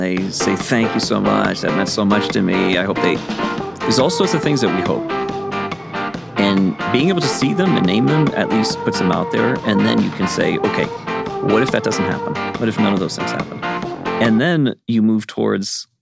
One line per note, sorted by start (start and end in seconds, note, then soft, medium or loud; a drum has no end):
0.17 0.37 F1 loud
0.17 kick loud
0.17 closed hi-hat medium
0.40 0.57 G1 medium
0.40 0.52 F3 medium
0.40 0.53 A3 medium
0.40 0.52 C4 medium
0.40 0.53 C4 medium
0.40 0.52 F4 medium
0.40 0.52 G4 medium
0.40 0.53 G4 medium
0.40 0.52 A4 loud
0.40 closed hi-hat loud
0.60 0.96 A1 medium
0.60 0.65 G4 soft
0.60 0.65 A4 soft
0.60 kick loud
0.60 cross-stick loud
0.60 closed hi-hat medium
0.82 0.95 F3 medium
0.82 0.95 A3 medium
0.82 0.94 C4 medium
0.82 0.96 C4 medium
0.82 0.94 F4 medium
0.82 0.94 G4 medium
0.82 0.96 G4 medium
0.82 0.95 A4 loud
0.82 closed hi-hat medium
1.03 1.22 C2 medium
1.03 kick loud
1.03 closed hi-hat medium
1.25 1.42 D2 medium
1.25 1.37 G3 medium
1.25 1.37 C4 loud
1.25 1.38 C4 medium
1.25 1.37 E4 medium
1.25 1.38 E4 medium
1.25 1.37 G4 medium
1.25 1.38 G4 loud
1.25 1.37 C5 loud
1.25 closed hi-hat medium
1.44 1.81 D2 medium
1.44 muted clean electric guitar stroke soft
1.44 kick loud
1.44 cross-stick loud
1.44 closed hi-hat medium
1.67 1.80 G3 medium
1.67 1.79 C4 medium
1.67 1.80 C4 medium
1.67 1.79 E4 medium
1.67 1.81 E4 medium
1.67 1.80 G4 medium
1.67 1.81 G4 medium
1.67 1.80 C5 medium
1.67 closed hi-hat loud
1.87 2.07 G1 loud
1.87 kick medium
1.87 closed hi-hat medium
2.10 2.27 A#1 medium
2.10 2.23 G3 medium
2.10 2.22 A#3 medium
2.10 2.23 A#3 medium
2.10 2.22 D4 medium
2.10 2.23 D4 medium
2.10 2.22 G4 medium
2.10 2.24 G4 medium
2.10 2.22 A#4 loud
2.10 closed hi-hat loud
2.29 2.66 C2 medium
2.29 kick loud
2.29 cross-stick loud
2.29 closed hi-hat medium
2.53 2.65 G3 medium
2.53 2.65 A#3 medium
2.53 2.66 A#3 medium
2.53 2.65 D4 medium
2.53 2.66 D4 medium
2.53 2.65 G4 medium
2.53 2.66 G4 medium
2.53 2.65 A#4 loud
2.53 closed hi-hat medium
2.73 3.09 A#1 loud
2.73 kick loud
2.73 closed hi-hat medium
2.96 3.08 F3 medium
2.96 3.07 A#3 medium
2.96 3.08 A#3 medium
2.96 3.07 D4 medium
2.96 3.08 D4 medium
2.96 3.08 F4 medium
2.96 3.09 F4 medium
2.96 3.08 A#4 loud
2.96 closed hi-hat medium
3.15 3.51 C2 medium
3.15 kick loud
3.15 snare medium
3.29 snare medium
3.38 3.51 F3 medium
3.38 3.49 A#3 medium
3.38 3.51 A#3 medium
3.38 3.50 D4 medium
3.38 3.51 D4 loud
3.38 3.50 F4 medium
3.38 3.51 F4 loud
3.38 3.50 A#4 medium
3.43 snare loud
3.58 3.94 F1 loud
3.58 3.70 G4 loud
3.58 kick loud
3.58 closed hi-hat medium
3.80 3.93 F3 medium
3.80 3.93 A3 medium
3.80 3.94 C4 medium
3.80 3.94 G4 medium
3.80 4.02 A4 loud
3.80 closed hi-hat loud
3.99 4.37 A1 medium
3.99 4.26 A#4 loud
3.99 kick loud
3.99 cross-stick loud
3.99 closed hi-hat medium
4.23 4.36 F3 medium
4.23 4.36 A3 medium
4.23 4.36 C4 medium
4.23 4.36 G4 medium
4.23 4.43 A4 loud
4.23 closed hi-hat medium
4.42 4.79 C2 medium
4.42 4.68 G4 medium
4.42 kick loud
4.42 closed hi-hat medium
4.66 4.79 G3 medium
4.66 4.79 C4 medium
4.66 4.79 E4 medium
4.66 4.87 F4 medium
4.66 4.79 G4 medium
4.66 closed hi-hat medium
4.86 5.06 D2 medium
4.86 5.11 E4 medium
4.86 muted clean electric guitar stroke soft
4.86 kick loud
4.86 cross-stick loud
4.86 closed hi-hat medium
5.09 5.26 D2 medium
5.09 5.22 G3 medium
5.09 5.22 C4 medium
5.09 5.22 E4 loud
5.09 5.22 G4 loud
5.09 5.50 G4 medium
5.09 open hi-hat medium
5.29 5.65 G1 loud
5.29 kick loud
5.29 closed hi-hat medium
5.52 5.64 G3 medium
5.52 5.64 A#3 medium
5.52 5.65 D4 medium
5.52 5.65 G4 medium
5.52 closed hi-hat loud
5.71 6.08 A1 medium
5.71 kick loud
5.71 cross-stick loud
5.71 closed hi-hat medium
5.94 6.06 G3 medium
5.94 6.07 A#3 medium
5.94 6.07 D4 medium
5.94 6.07 G4 medium
5.94 closed hi-hat medium
6.14 6.57 A#1 medium
6.14 kick loud
6.14 closed hi-hat medium
6.36 6.49 F3 medium
6.36 6.49 A#3 medium
6.36 6.50 D4 medium
6.36 6.50 F4 medium
6.36 closed hi-hat medium
6.57 6.77 D2 medium
6.57 kick loud
6.57 cross-stick loud
6.57 closed hi-hat medium
6.79 6.96 C2 medium
6.79 6.92 F3 medium
6.79 6.92 A#3 medium
6.79 6.92 D4 medium
6.79 6.93 F4 medium
6.79 closed hi-hat loud
6.99 7.36 F1 loud
6.99 7.24 F4 medium
6.99 kick loud
6.99 closed hi-hat medium
7.22 7.34 F3 medium
7.22 7.35 A3 medium
7.22 7.35 C4 medium
7.22 7.35 G4 medium
7.22 7.32 A4 loud
7.22 closed hi-hat loud
7.41 7.78 A1 loud
7.41 7.66 G4 medium
7.41 kick loud
7.41 cross-stick loud
7.41 closed hi-hat medium
7.65 7.78 F3 loud
7.65 7.78 A3 medium
7.65 7.78 C4 medium
7.65 7.78 G4 medium
7.65 8.10 G4 loud
7.65 closed hi-hat medium
7.84 8.21 C2 loud
7.84 kick loud
7.84 closed hi-hat medium
8.07 8.20 G3 medium
8.07 8.20 C4 medium
8.07 8.21 E4 medium
8.07 8.21 G4 loud
8.07 8.29 A#4 loud
8.07 closed hi-hat medium
8.27 8.63 G1 medium
8.27 8.72 A4 loud
8.27 muted clean electric guitar stroke soft
8.27 kick loud
8.27 cross-stick loud
8.27 closed hi-hat medium
8.50 8.63 G3 medium
8.50 8.63 C4 loud
8.50 8.63 E4 loud
8.50 8.64 G4 loud
8.50 closed hi-hat loud
8.70 9.06 G1 loud
8.70 9.59 A#4 medium
8.70 kick loud
8.70 closed hi-hat medium
8.94 9.06 G3 medium
8.94 9.06 A#3 medium
8.94 9.06 D4 medium
8.94 9.06 G4 medium
8.94 closed hi-hat medium
9.13 kick loud
9.13 cross-stick loud
9.13 closed hi-hat medium
9.37 9.49 G3 medium
9.37 9.49 A#3 medium
9.37 9.49 D4 medium
9.37 9.49 G4 medium
9.37 closed hi-hat medium
9.56 9.98 A#1 loud
9.56 kick loud
9.56 closed hi-hat medium
9.64 9.73 C5 medium
9.74 9.83 A#4 medium
9.79 9.91 F3 medium
9.79 9.91 A#3 medium
9.79 9.92 D4 medium
9.79 9.92 F4 medium
9.79 closed hi-hat medium
9.84 9.91 A4 medium
9.93 10.00 A#4 medium
9.98 10.18 D2 loud
9.98 kick loud
9.98 snare medium
10.12 mid tom medium
10.21 10.38 C2 medium
10.21 10.34 F3 medium
10.21 10.34 A#3 medium
10.21 10.34 D4 loud
10.21 10.34 F4 loud
10.26 floor tom loud
10.40 10.77 F1 loud
10.40 10.66 G4 loud
10.40 kick loud
10.40 closed hi-hat medium
10.64 10.76 F3 medium
10.64 10.76 A3 medium
10.64 10.77 C4 medium
10.64 10.77 G4 medium
10.64 closed hi-hat loud
10.68 10.84 A4 loud
10.83 11.20 A1 medium
10.83 10.96 A#4 loud
10.83 kick loud
10.83 cross-stick loud
10.83 closed hi-hat medium
11.07 11.19 F3 medium
11.07 11.19 A3 medium
11.07 11.19 C4 medium
11.07 11.20 G4 medium
11.07 11.28 A4 loud
11.07 closed hi-hat medium
11.26 11.63 C2 medium
11.26 11.49 G4 medium
11.26 kick loud
11.26 closed hi-hat medium
11.49 11.61 G3 medium
11.49 11.62 C4 medium
11.49 11.62 E4 medium
11.49 11.62 G4 medium
11.49 11.70 G4 medium
11.49 closed hi-hat medium
11.68 11.89 D2 medium
11.68 11.94 A4 loud
11.68 muted clean electric guitar stroke soft
11.68 kick loud
11.68 cross-stick loud
11.68 closed hi-hat medium
11.91 12.09 D2 medium
11.91 12.04 G3 medium
11.91 12.04 C4 loud
11.91 12.05 E4 loud
11.91 12.05 G4 loud
11.91 12.33 A#4 medium
11.91 closed hi-hat loud
12.12 12.48 G1 loud
12.12 kick loud
12.12 closed hi-hat medium
12.35 12.47 G3 medium
12.35 12.48 A#3 medium
12.35 12.48 D4 medium
12.35 12.48 G4 medium
12.35 closed hi-hat loud
12.54 12.91 A1 medium
12.54 kick loud
12.54 cross-stick loud
12.54 closed hi-hat medium
12.77 12.90 G3 medium
12.77 12.90 A#3 medium
12.77 12.90 D4 medium
12.77 12.91 G4 medium
12.77 closed hi-hat medium
12.97 13.40 A#1 medium
12.97 kick loud
12.97 closed hi-hat medium
13.19 13.32 F3 medium
13.19 13.32 A#3 medium
13.19 13.33 D4 medium
13.19 13.33 F4 medium
13.19 closed hi-hat medium
13.40 13.60 D2 loud
13.40 kick loud
13.40 cross-stick loud
13.40 closed hi-hat medium
13.63 13.79 C2 medium
13.63 13.75 F3 medium
13.63 13.75 A#3 medium
13.63 13.76 D4 medium
13.63 13.76 F4 loud
13.63 open hi-hat medium
13.82 14.19 F1 loud
13.82 13.94 F4 medium
13.82 kick loud
13.82 closed hi-hat medium
14.05 14.18 F3 medium
14.05 14.18 A3 medium
14.05 14.18 C4 medium
14.05 14.19 G4 medium
14.05 14.25 A4 medium
14.05 closed hi-hat loud
14.24 14.39 A1 loud
14.24 14.39 G4 medium
14.24 kick loud
14.24 cross-stick loud
14.24 closed hi-hat medium